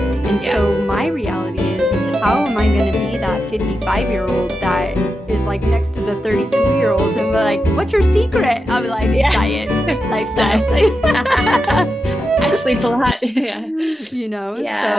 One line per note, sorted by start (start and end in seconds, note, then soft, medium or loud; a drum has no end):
0.00 0.21 C2 medium
0.00 0.10 C3 medium
0.00 0.10 D#3 medium
0.00 0.10 G3 medium
0.00 0.10 C4 medium
0.00 0.10 G4 medium
0.00 0.11 A4 medium
0.00 0.10 B4 medium
0.13 0.24 D4 soft
0.23 0.55 D2 medium
0.23 0.34 C3 medium
0.23 0.34 D#3 medium
0.23 0.34 G3 medium
0.23 0.34 C4 medium
0.23 0.34 G4 medium
0.23 0.44 G4 medium
0.23 0.35 A4 medium
0.47 1.15 B4 medium
0.55 0.75 D#2 medium
0.55 0.77 C3 medium
0.55 0.77 D#3 medium
0.55 0.78 G3 medium
0.55 0.78 C4 medium
0.55 0.78 G4 medium
0.55 0.78 A4 medium
0.75 muted upright bass stroke soft
0.89 1.22 G2 medium
0.89 1.02 C3 medium
0.89 1.02 D#3 medium
0.89 1.02 G3 medium
0.89 1.02 C4 medium
0.89 1.02 G4 medium
0.89 1.02 A4 medium
1.23 1.56 A2 medium
1.23 1.45 E3 medium
1.23 1.45 G3 medium
1.23 1.45 C#4 medium
1.23 1.45 E4 medium
1.23 1.46 A4 medium
1.57 1.76 G#2 medium
1.57 1.68 E3 medium
1.57 1.69 G3 medium
1.57 1.69 C#4 medium
1.57 1.69 E4 medium
1.57 1.69 A4 loud
1.57 1.77 D5 medium
1.78 1.91 C5 medium
1.78 muted upright bass stroke soft
1.91 2.24 A2 medium
1.91 2.12 E3 medium
1.91 2.12 G3 medium
1.91 2.12 C#4 medium
1.91 2.12 E4 medium
1.91 2.12 A4 medium
1.91 2.12 C#5 medium
2.13 2.25 E5 loud
2.25 2.44 E2 medium
2.25 2.36 E3 medium
2.25 2.36 G3 medium
2.25 2.36 C#4 medium
2.25 2.36 E4 medium
2.25 2.36 A4 loud
2.25 2.45 G5 medium
2.45 2.58 F5 loud
2.45 muted upright bass stroke soft
2.58 2.91 D2 medium
2.58 2.79 D3 medium
2.58 2.80 A3 medium
2.58 2.80 C4 medium
2.58 2.80 F#4 medium
2.58 2.80 A4 medium
2.58 2.78 F#5 medium
2.79 2.92 E5 loud
2.92 3.25 C2 medium
2.92 3.03 D3 medium
2.92 3.04 A3 loud
2.92 3.04 C4 medium
2.92 3.04 F#4 medium
2.92 3.04 A4 medium
2.92 3.13 D5 medium
3.13 3.28 C#5 medium
3.25 3.58 B1 medium
3.25 3.47 D3 medium
3.25 3.47 A3 medium
3.25 3.47 C4 medium
3.25 3.47 F#4 medium
3.25 3.48 A4 medium
3.25 3.40 C5 medium
3.59 3.92 A1 medium
3.59 3.71 D3 medium
3.59 3.71 A3 medium
3.59 3.71 C4 medium
3.59 3.71 F#4 medium
3.59 3.71 A4 medium
3.82 4.25 D5 medium
3.93 4.26 G1 medium
3.93 4.14 D3 medium
3.93 4.15 F#3 medium
3.93 4.15 B3 medium
3.93 4.15 D4 medium
3.93 4.15 G4 medium
4.27 4.60 E1 medium
4.27 4.38 D3 medium
4.27 4.39 F#3 medium
4.27 4.38 B3 medium
4.27 4.39 D4 medium
4.27 4.39 G4 medium
4.27 4.48 B4 medium
4.49 4.92 D5 loud
4.61 4.93 F#1 medium
4.61 4.82 D3 medium
4.61 4.82 F#3 medium
4.61 4.82 B3 medium
4.61 4.83 D4 medium
4.61 4.83 G4 medium
4.94 5.27 B1 medium
4.94 5.06 D3 medium
4.94 5.06 F#3 medium
4.94 5.06 B3 medium
4.94 5.06 D4 medium
4.94 5.06 G4 loud
5.28 5.61 C2 medium
5.28 5.49 C3 medium
5.28 5.49 G3 medium
5.28 5.49 B3 medium
5.28 5.49 E4 medium
5.28 5.50 G4 medium
5.62 5.95 D2 medium
5.62 5.73 C3 medium
5.62 5.73 G3 medium
5.62 5.73 B3 medium
5.62 5.73 E4 medium
5.62 5.74 G4 medium
5.95 6.28 E2 medium
5.95 6.16 C3 medium
5.95 6.17 G3 medium
5.95 6.17 B3 medium
5.95 6.17 E4 medium
5.95 6.17 G4 medium
6.29 6.62 B2 medium
6.29 6.41 C3 medium
6.29 6.41 G3 medium
6.29 6.41 B3 medium
6.29 6.41 E4 medium
6.29 6.41 G4 medium
6.52 6.95 C#5 loud
6.63 6.96 A2 medium
6.63 6.84 E3 medium
6.63 6.84 G3 medium
6.63 6.85 C#4 medium
6.63 6.85 E4 medium
6.63 6.85 A4 medium
6.96 7.29 G2 medium
6.96 7.08 E3 medium
6.96 7.08 G3 medium
6.96 7.08 C#4 loud
6.96 7.09 E4 medium
6.96 7.18 A4 medium
6.96 7.09 A4 loud
7.18 7.61 C#5 medium
7.29 7.63 F#2 medium
7.29 7.52 E3 medium
7.29 7.52 G3 medium
7.29 7.52 C#4 medium
7.33 7.53 E4 medium
7.33 7.53 A4 medium
7.63 7.97 E2 medium
7.63 7.76 E3 medium
7.63 7.76 G3 loud
7.63 7.76 C#4 medium
7.63 7.76 E4 medium
7.63 7.76 A4 medium
7.97 8.31 D2 medium
7.97 8.19 D3 medium
7.97 8.19 A3 medium
7.97 8.20 C4 medium
7.97 8.20 F#4 medium
7.97 8.20 A4 medium
8.32 8.64 F#2 medium
8.32 8.43 D3 medium
8.32 8.43 A3 medium
8.32 8.44 C4 medium
8.32 8.44 F#4 loud
8.32 8.44 A4 loud
8.65 8.98 B1 medium
8.65 8.87 D3 medium
8.65 8.87 A3 medium
8.65 8.87 C4 medium
8.65 8.87 F#4 medium
8.65 8.88 A4 medium
8.99 9.32 C2 loud
8.99 9.11 D3 medium
8.99 9.11 A3 medium
8.99 9.11 C4 medium
8.99 9.12 F#4 medium
8.99 9.12 A4 medium
9.32 9.66 D2 medium
9.32 9.54 D3 medium
9.32 9.55 F#3 medium
9.32 9.55 A3 medium
9.32 9.55 D4 medium
9.32 9.55 F#4 medium
9.32 9.55 B4 medium
9.66 9.99 A1 medium
9.66 9.79 D3 medium
9.66 9.79 F#3 medium
9.66 9.79 A3 medium
9.66 9.79 D4 medium
9.66 9.79 F#4 medium
9.66 9.79 B4 medium
9.66 9.86 D5 medium
9.86 10.02 B4 medium
10.00 10.33 B1 medium
10.00 10.22 D3 medium
10.00 10.22 F#3 medium
10.00 10.22 A3 medium
10.00 10.23 D4 medium
10.00 10.23 F#4 medium
10.00 10.54 A4 medium
10.00 10.23 B4 medium
10.34 10.67 C#2 medium
10.34 10.46 D3 medium
10.34 10.46 F#3 medium
10.34 10.46 A3 medium
10.34 10.46 D4 medium
10.34 10.46 F#4 medium
10.34 10.47 B4 medium
10.54 10.70 C#5 medium
10.68 11.01 D2 medium
10.68 10.89 D3 medium
10.68 10.90 F#3 medium
10.68 10.90 A3 medium
10.68 10.90 D4 medium
10.68 10.90 F#4 medium
10.68 11.02 B4 medium
10.68 10.90 B4 medium
11.02 11.35 E2 medium
11.02 11.14 D3 medium
11.02 11.14 F#3 medium
11.02 11.14 A3 medium
11.02 11.14 D4 medium
11.02 11.14 F#4 medium
11.02 11.14 B4 medium
11.36 11.69 F#2 medium
11.36 11.57 D3 medium
11.36 11.57 F#3 medium
11.36 11.57 A3 medium
11.36 11.57 D4 medium
11.36 11.58 F#4 medium
11.36 11.58 B4 medium
11.36 11.55 F#5 loud
11.55 11.70 D5 medium
11.69 12.02 A2 medium
11.69 11.81 D3 medium
11.69 11.81 F#3 medium
11.69 11.81 A3 medium
11.69 11.81 D4 medium
11.69 11.82 F#4 medium
11.69 11.82 B4 loud
11.69 12.23 C#5 medium
12.03 12.22 G2 medium
12.03 12.24 D3 medium
12.03 12.25 F#3 medium
12.03 12.25 B3 medium
12.03 12.25 D4 medium
12.03 12.25 G4 medium
12.23 12.39 E5 medium
12.23 muted upright bass stroke soft
12.37 12.70 F#2 medium
12.37 12.49 D3 medium
12.37 12.49 F#3 medium
12.37 12.49 B3 medium
12.37 12.49 D4 loud
12.37 12.49 G4 medium
12.37 12.71 D5 medium
12.71 13.03 B1 medium
12.71 12.93 D3 medium
12.71 12.93 F#3 medium
12.71 12.93 B3 medium
12.71 12.93 D4 medium
12.71 12.93 G4 medium
13.04 13.11 D2 medium
13.04 13.11 D3 medium
13.04 13.11 F#3 medium
13.04 13.11 B3 medium
13.04 13.11 D4 medium
13.04 13.11 G4 medium